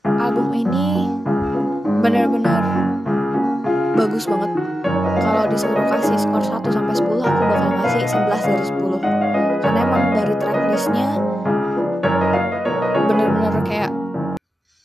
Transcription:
X:1
M:4/4
L:1/8
Q:"Swing" 1/4=200
K:F#
V:1 name="Grand piano"
z8 | z8 | z8 | z8 |
[Ac] [Bd] [ce] [Bd]2 [Ac] [Bd] [Ac] | [DG]6- [DG] z | [FA] [Bd] [Ac] [Ac] [Be] [Bd] [df] [Bd] | [ce]4 [df] [ce] [Bd] [GB] |
[Ac] [Bd] [ce] [Bd]2 [Ac] [Bd] [Ac] | [DG]6- [DG] z | [Ac] [Bd] [ce] [Bd] [Ac] [Bd] [Gc] [GB] | [FA]6- [FA] z |]
V:2 name="Grand piano" clef=bass
[C,,C,]2 [A,CF]2 [F,,F,]2 [A,CF]2 | [C,,C,]2 [B,CE]2 [G,,,G,,]2 [B,CE]2 | [F,,,F,,]2 [A,CF]2 [C,,C,]2 [A,CF]2 | [C,E]2 [D,F]2 [E,G]2 [D,F]2 |
[F,,,F,,]2 [A,CF]2 [C,,C,]2 [A,CF]2 | [G,,,G,,]2 [F,^B,D]2 [C,,C,]2 [E,=B,=D]2 | [F,,,F,,]2 [F,A,C]2 [B,,,B,,]2 [F,G,D]2 | [C,,C,]2 [E,G,C]2 [G,,,G,,]2 [E,G,C]2 |
[F,,,F,,]2 [F,A,C]2 [C,,C,]2 [F,A,C]2 | [G,,,G,,]2 [F,G,^B,]2 [C,,C,]2 [E,=B,=D]2 | [F,,,F,,]2 [F,A,F]2 [B,,,B,,F,B,F]2 [C,,C,E,B,C]2 | [F,,,F,,]2 [C,,,C,,]2 [F,A,C]2 [F,,,F,,]2 |]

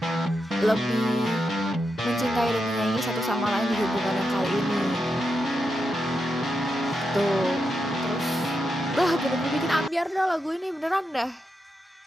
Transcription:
X:1
M:4/4
L:1/8
Q:1/4=121
K:Em
V:1 name="Overdriven electric guitar" clef=bass
E,, E,, G,, B,,2 E,, G,, E,, | ^A,, E,, =A,,2 B,,2 ^A,, E,, | [E,,B,,] [E,,B,,] [E,,^C,] [E,,C,] [E,,B,,] [E,,B,,] [E,,C,] [E,,C,] | [E,,B,,] [E,,B,,] [E,,^C,] [E,,C,] [E,,B,,] [E,,B,,] [E,,C,] [E,,C,] |
[E,,B,,] [E,,B,,] [E,,^C,] [E,,C,] [E,,B,,] [E,,B,,] [E,,C,] [E,,C,] |]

